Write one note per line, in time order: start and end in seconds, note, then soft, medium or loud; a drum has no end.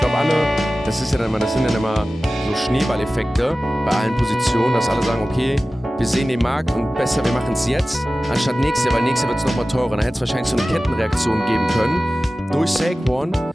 0.00 0.40 B2 medium
0.00 0.26 A3 medium
0.00 0.27 C#4 medium
0.00 1.39 D4 loud
0.00 0.27 D4 medium
0.00 0.27 F#4 medium
0.00 kick loud
0.00 ride medium
0.29 1.27 A3 medium
0.29 1.28 D4 medium
0.29 1.28 F#4 medium
0.29 1.27 C#5 medium
0.29 ride medium
0.43 0.81 A1 medium
0.57 snare loud
0.57 ride medium
0.85 1.23 B1 medium
0.85 ride medium
1.13 kick loud
1.13 ride medium
1.27 1.40 B1 loud
1.40 2.14 A3 medium
1.40 2.14 C#4 medium
1.40 2.14 D4 medium
1.40 2.14 E4 loud
1.40 ride medium
1.55 1.80 B1 medium
1.55 snare soft
1.68 snare loud
1.68 ride medium
1.96 2.22 E2 loud
1.96 kick medium
1.96 ride medium
2.23 2.49 B1 medium
2.23 2.48 A3 medium
2.23 2.48 C#4 medium
2.23 2.49 D4 medium
2.23 2.49 F#4 loud
2.23 kick loud
2.23 crash medium
2.52 3.50 A3 medium
2.52 3.50 C#4 medium
2.52 3.50 D4 medium
2.52 3.50 F#4 loud
2.67 3.04 B1 medium
2.80 2.98 D4 medium
2.80 snare loud
2.80 closed hi-hat medium
2.96 3.22 E4 medium
3.09 3.34 B1 medium
3.23 3.39 F#4 medium
3.35 3.52 A4 medium
3.35 kick loud
3.35 closed hi-hat medium
3.50 3.88 D2 medium
3.50 3.91 B4 medium
3.62 4.36 A3 medium
3.62 4.36 C#4 medium
3.62 4.36 D4 medium
3.62 4.37 F#4 medium
3.91 4.17 B2 medium
3.91 5.54 B4 loud
3.91 snare loud
3.91 closed hi-hat medium
4.19 kick medium
4.33 4.46 B2 medium
4.45 4.84 B2 medium
4.45 4.70 A3 medium
4.45 4.70 C#4 medium
4.45 4.71 D4 medium
4.45 4.71 F#4 medium
4.45 kick loud
4.45 closed hi-hat medium
4.72 5.71 A3 medium
4.72 5.71 C#4 medium
4.72 5.71 D4 medium
4.72 5.71 F#4 medium
4.88 5.26 A1 medium
4.88 snare soft
5.02 snare medium
5.02 closed hi-hat medium
5.30 5.68 B1 medium
5.57 kick loud
5.57 closed hi-hat medium
5.72 5.84 B1 medium
5.83 6.58 A3 medium
5.83 6.58 C#4 medium
5.83 6.58 D4 medium
5.83 6.58 F#4 medium
5.99 6.24 B1 medium
6.13 snare loud
6.13 closed hi-hat medium
6.41 6.66 E2 medium
6.41 kick medium
6.66 6.94 B1 loud
6.66 6.92 A3 medium
6.66 6.92 C#4 medium
6.66 6.93 D4 medium
6.66 6.93 F#4 medium
6.66 kick loud
6.66 closed hi-hat medium
6.95 7.93 A3 medium
6.95 7.93 C#4 medium
6.95 7.94 D4 medium
6.95 7.94 F#4 medium
6.95 muted fingered electric bass stroke soft
7.11 7.48 B1 medium
7.11 snare soft
7.24 7.38 D4 medium
7.24 snare loud
7.24 closed hi-hat medium
7.39 7.66 E4 medium
7.51 7.77 B1 medium
7.67 7.82 F#4 medium
7.79 7.93 A4 medium
7.79 kick loud
7.79 closed hi-hat medium
7.93 8.31 D2 medium
7.93 8.34 B4 medium
8.05 8.79 A3 medium
8.05 8.80 C#4 medium
8.05 8.80 D4 medium
8.05 8.80 A4 medium
8.23 snare soft
8.35 8.60 B2 medium
8.35 9.98 B4 loud
8.35 snare loud
8.35 closed hi-hat medium
8.63 muted fingered electric bass stroke soft
8.63 kick medium
8.77 8.89 B2 medium
8.90 9.28 B2 medium
8.90 9.14 A3 medium
8.90 9.15 C#4 medium
8.90 9.15 D4 medium
8.90 9.15 F#4 medium
8.90 kick loud
8.90 closed hi-hat medium
9.17 10.15 A3 medium
9.17 10.15 C#4 medium
9.17 10.16 D4 medium
9.17 10.16 A4 medium
9.32 9.70 A1 medium
9.47 snare loud
9.47 closed hi-hat soft
9.73 10.11 B1 medium
10.02 kick loud
10.02 closed hi-hat medium
10.15 10.28 B1 medium
10.28 11.02 A3 medium
10.28 11.02 C#4 medium
10.28 11.02 D4 medium
10.28 11.02 F#4 medium
10.43 10.56 B1 medium
10.43 snare soft
10.58 10.82 F#2 medium
10.58 10.75 E5 loud
10.58 snare loud
10.58 closed hi-hat medium
10.73 10.85 D5 medium
10.85 11.10 E2 medium
10.85 11.03 B4 medium
10.85 kick medium
11.01 11.17 A4 medium
11.11 11.37 E2 loud
11.11 11.36 G3 medium
11.11 11.36 B3 medium
11.11 11.36 D4 medium
11.11 11.37 F#4 medium
11.11 kick loud
11.11 closed hi-hat medium
11.15 12.76 B4 loud
11.39 12.37 G3 medium
11.39 12.37 B3 medium
11.39 12.37 D4 medium
11.39 12.37 F#4 medium
11.39 muted fingered electric bass stroke soft
11.54 11.92 E2 medium
11.68 snare loud
11.68 closed hi-hat medium
11.96 12.21 E2 medium
12.24 kick loud
12.24 closed hi-hat medium
12.38 12.75 G2 medium
12.50 13.23 G3 medium
12.50 13.23 B3 medium
12.50 13.23 D4 medium
12.50 13.24 F#4 medium
12.79 13.04 E3 medium
12.79 snare loud
12.79 closed hi-hat medium
13.07 kick medium
13.21 13.33 E3 medium
13.32 13.52 E3 medium
13.32 13.52 G3 medium
13.32 13.52 B3 medium
13.32 13.52 D4 medium
13.32 13.52 A4 loud
13.32 kick loud
13.32 closed hi-hat medium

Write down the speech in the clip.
glaube alle, das ist ja dann immer, das sind dann immer so Schneeballeffekte bei allen Positionen, dass alle sagen, okay, wir sehen den Markt und besser, wir machen es jetzt, anstatt nächstes Jahr, weil nächstes Jahr wird es nochmal teurer. Dann hätte es wahrscheinlich so eine Kettenreaktion geben können durch Saquon